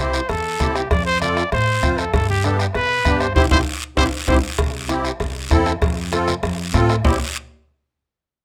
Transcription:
Already playing: upright bass C2
0.00 accordion C4 E4 G4, trumpet C5
0.13 bombo rim, short guiro
0.29 upright bass E2, trumpet A4, bombo rim, cowbell, low conga, long guiro
0.60 upright bass C2, accordion C4 E4 G4, bombo low, bombo rim, high conga, low timbale, short guiro
0.75 trumpet G4, bombo rim, short guiro
0.91 upright bass F2, trumpet D5, bombo low, bombo rim, cowbell, low conga, long guiro
1.06 trumpet C5
1.21 accordion C4 F4 A4, trumpet D5, bombo rim, high conga, short guiro
1.37 bombo rim, short guiro
1.52 upright bass A2, trumpet C5, bombo rim, cowbell, low conga, long guiro
1.82 upright bass F2, accordion C4 F4 C5, bombo low, bombo rim, high conga, short guiro
1.98 trumpet A4, bombo rim, short guiro
2.14 upright bass G2, trumpet A4, bombo low, bombo rim, cowbell, long guiro
2.29 trumpet G4, high conga
2.44 accordion B3 D4 G4, trumpet A4, bombo rim, high conga, short guiro
2.59 trumpet G4, bombo rim, short guiro
2.74 upright bass B2, trumpet B4, bombo rim, cowbell, low conga, long guiro
3.05 upright bass G2, accordion B3 D4 G4, bombo low, bombo rim, high conga, short guiro
3.20 trumpet C5, bombo rim, short guiro
3.35 upright bass C2, accordion C4 E4 G4, trumpet C5, bombo low, low conga, high timbale, long guiro
3.51 upright bass C2, accordion C4 E4 G4, trumpet C5, bombo low, low conga, high timbale, long guiro
3.97 upright bass C2, accordion C4 E4 G4, trumpet C5, bombo low, low conga, high timbale, long guiro
4.28 upright bass C2, accordion C4 E4 G4, trumpet C5, bombo low, low conga, high timbale, long guiro
4.58 upright bass C2, bombo low, bombo rim, cowbell, long guiro
4.89 accordion C4 E4 G4, bombo rim, cowbell, high conga, short guiro
5.04 bombo rim, short guiro
5.20 upright bass C2, bombo rim, cowbell, high conga, low conga, long guiro
5.51 upright bass E2, accordion C4 E4 A4, bombo low, bombo rim, cowbell, high conga, low conga, low timbale, short guiro
5.66 bombo rim, short guiro
5.82 upright bass F2, bombo low, bombo rim, cowbell, long guiro
6.12 accordion C4 F4 A4, bombo rim, cowbell, high conga, short guiro
6.28 bombo rim, high conga, short guiro
6.43 upright bass F2, bombo rim, cowbell, high conga, low conga, long guiro
6.74 upright bass A2, accordion C4 F4 A4, bombo low, bombo rim, cowbell, high conga, low timbale, short guiro
6.89 bombo rim, short guiro
7.04 upright bass C2, accordion C4 E4 G4, bombo low, low conga, low timbale, long guiro

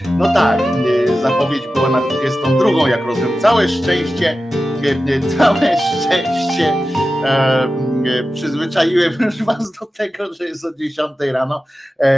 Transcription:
0.04 steel-string acoustic guitar F2
0.25 clean electric guitar F5
0.38 steel-string acoustic guitar D3 A3 C4 F4
0.59 steel-string acoustic guitar C4 F4, clean electric guitar D5
0.73 steel-string acoustic guitar A2
1.06 steel-string acoustic guitar D3 A3 C4 F4
1.29 steel-string acoustic guitar C4 F4, clean electric guitar C5
1.40 steel-string acoustic guitar D#3, clean electric guitar D5
1.75 steel-string acoustic guitar D#3 G3 C4 G4, clean electric guitar C5
1.98 steel-string acoustic guitar C4 G4
2.10 steel-string acoustic guitar D3, clean electric guitar D5
2.44 steel-string acoustic guitar C3, clean electric guitar C5
2.68 clean electric guitar A#4
2.80 steel-string acoustic guitar A#2
3.14 steel-string acoustic guitar D3 G3 D4 G4
3.37 steel-string acoustic guitar D4 G4
3.49 steel-string acoustic guitar F2
3.82 steel-string acoustic guitar D3 G3 D4 G4
4.05 steel-string acoustic guitar D4 G4
4.18 steel-string acoustic guitar A#2
4.51 steel-string acoustic guitar D3 G3 D4 G4
4.75 steel-string acoustic guitar D4 G4
4.88 steel-string acoustic guitar F2
5.22 steel-string acoustic guitar D3 G3 D4 G4
5.44 steel-string acoustic guitar D4 G4
5.56 steel-string acoustic guitar A#2, clean electric guitar F5
5.79 clean electric guitar G5
5.90 steel-string acoustic guitar D3 G3 D4 G4
6.13 steel-string acoustic guitar D4 G4, clean electric guitar F5
6.25 steel-string acoustic guitar F2, clean electric guitar F5
6.49 clean electric guitar G5
6.60 steel-string acoustic guitar D3 G3 D4 G4
6.83 steel-string acoustic guitar D4 G4
6.94 steel-string acoustic guitar A#2 D3 G3 D4 G4, clean electric guitar A#5

